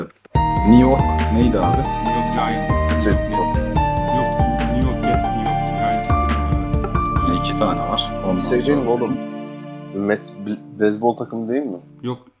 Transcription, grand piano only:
0.35 A#5
0.67 A#5
0.99 A5
1.63 G5
1.84 A5
2.05 A5
2.37 G5
2.69 C6
3.33 A#5
3.76 A5
4.08 A5
4.39 G5
5.03 F5
5.24 G5
5.46 G5
5.77 F5
6.10 D6
6.95 D6
7.16 D6

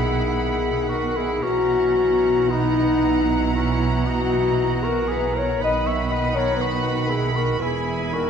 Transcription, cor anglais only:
Already playing: E4
0.89 F#4
1.17 E4
1.42 C#4
2.50 B3
3.56 C#4
4.06 D#4
4.84 F#4
5.08 G#4
5.34 A#4
5.62 B4
5.86 C#5
6.12 B4
6.36 A#4
6.61 F#4
7.10 E4
7.36 F#4
7.62 E4
8.14 F#4

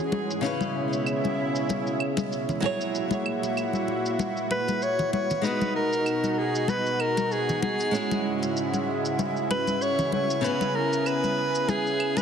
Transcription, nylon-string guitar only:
Already playing: G#3 C#4 E4 G#4
0.41 C#3 C#4 E4
0.46 B4
2.60 F#3 E4 G#4
2.65 C#5
5.42 G#3 D#4 F#4
5.47 B3
7.91 G#3 C#4 E4
7.96 G#4
10.41 C#3 C#4 E4
10.46 B3

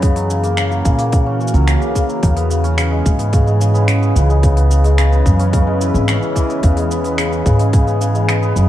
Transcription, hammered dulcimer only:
Already playing: B3 C#4 E4
0.03 C#3
0.16 F#3
0.30 C#3
0.43 A#3
0.58 C#3
0.71 F#3
0.85 C#3
0.99 A#3
1.12 C#3
1.26 C#4
1.40 C#3
1.54 F#3
1.67 C#3
1.81 A#3
1.95 C#3
2.09 F#3
2.22 C#3
2.36 B3
2.50 C#3
2.64 C#4
2.77 C#3
2.91 G#3
3.05 C#3
3.19 B3
3.32 C#3
3.46 G#3
3.60 C#3
3.74 B3
3.88 C#3
4.02 C#4
4.15 C#3
4.29 G#3
4.43 C#3
4.57 B3
4.70 C#3
4.84 G#3
4.98 C#3
5.12 B3
5.26 C#3
5.40 C#4
5.53 C#3
5.67 G#3
5.81 E4
5.95 C#3
6.08 C#4
6.22 E3
6.35 E3
6.49 B3
6.63 C#3
6.77 G#3
6.90 B3
7.04 B3
7.18 C#3
7.32 C#4
7.45 C#3
7.59 G#3
7.73 C#3
7.87 B3
8.01 C#3
8.15 G#3
8.28 B3
8.42 B3
8.56 C#3

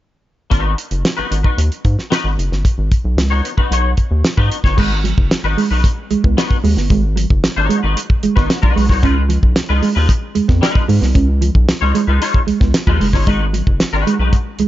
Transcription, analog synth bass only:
0.51 G#1
0.91 F#1
1.18 G#1
1.31 G#1
1.58 D#2
1.85 G#2
2.24 G#1
2.38 F#1
2.51 G1
2.78 G#1
3.05 B1
3.17 C#2
3.71 B1
4.11 D#2
4.38 G#2
4.64 G1
4.78 G#1
5.18 F#1
5.30 G#1
5.44 G#1
5.71 B1
6.11 C#2
6.24 C#2
6.64 D#2
6.77 G1
6.90 G#1
7.30 F#1
7.43 G#1
7.57 G#1
7.84 G#1
8.24 G#1
8.37 G#1
8.63 B1
8.77 B1
8.89 C2
9.03 C#2
9.43 B1
9.56 C#2
9.70 C#2
9.96 D#2
10.36 F2
10.49 F2
10.89 G#2
11.02 C2
11.15 C#2
11.55 B1
11.69 C#2
11.82 C#2
12.08 C#2
12.47 C#2
12.61 C#2
12.87 D#2
13.00 F#1
13.13 G1
13.27 G#1
13.67 F#1
13.80 G#1
13.93 G#1
14.19 B1
14.59 C#2

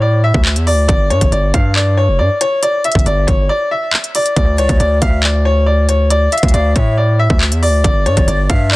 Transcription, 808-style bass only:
Already playing: A2
0.34 D2
0.56 E2
0.72 D2
0.89 G1
1.10 G2
1.21 G1
1.32 G1
1.54 G2
2.08 F1
2.19 G2
2.95 G1
3.06 G1
3.28 G1
4.37 D2
4.58 C#2
4.69 D2
4.80 D2
5.02 D2
6.43 D2
6.54 D2
6.76 A2
7.30 D2
7.52 E2
7.68 D2
7.84 G1
8.06 G2
8.17 G1
8.28 G1
8.50 G2

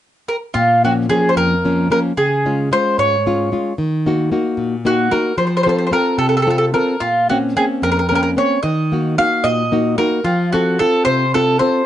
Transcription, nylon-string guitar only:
0.55 A#2
0.84 F3 A#3 C#4
1.09 F3 A#3 C#4
1.36 F2
1.65 F3 A#3 C#4
1.90 F3 A#3 C#4
2.17 C#3
2.46 G#3 C#4 F4
2.72 G#3 C#4 F4
2.98 G#2
3.26 G#3 C#4 F4
3.52 G#3 C#4 F4
3.78 D#3
4.06 A#3 D#4 F#4
4.32 A#3 D#4 F#4
4.57 A#2
4.85 A#3 D#4 F#4
5.11 A#3 D#4 F#4
5.37 F3
5.66 C4 F4 A4
5.91 C4 F4 A4
6.18 C3
6.47 C4 F4 A4
6.74 C4 F4 A4
7.01 A#2
7.30 A#3 C4 C#4
7.56 A#3 C4 C#4
7.82 F2
8.11 A#3 C4 C#4
8.36 A#3 C4 C#4
8.64 D#3
8.92 A#3 D#4 F#4
9.18 A#3 D#4 F#4
9.44 A#2
9.72 A#3 D#4 F#4
9.98 A#3 D#4 F#4
10.24 F3
10.53 C4 F4 A4
10.80 C4 F4 A4
11.06 C3
11.35 C4 F4 A4
11.60 C4 F4 A4

